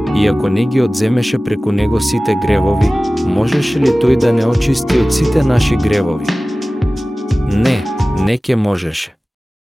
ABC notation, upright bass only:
X:1
M:4/4
L:1/16
Q:"Swing 16ths" 1/4=87
K:Bbdor
V:1 name="Upright bass" clef=bass
=D,,2 z8 ^C,,2 z2 C,,2 | E,,3 D,,4 E,, z2 D,,2 _C,,4 | =D,,2 z8 ^C,,2 z2 C,,2 |]